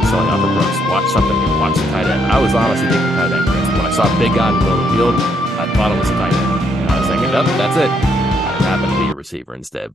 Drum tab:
HH |oooooooo|oooooooo|oooooooo|oooooooo|
SD |--o---o-|--o---o-|--o---o-|--o---o-|
BD |o---oo--|o---oo--|o---oo--|o---oo--|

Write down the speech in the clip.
be selling off for Brooks. Watch something here. Watch the tight end. I was honestly thinking tight end, Chris. When I saw a big guy in the middle of the field, I thought it was a tight end, and I was thinking, nope, that's it. Uh, it happened to be a receiver instead.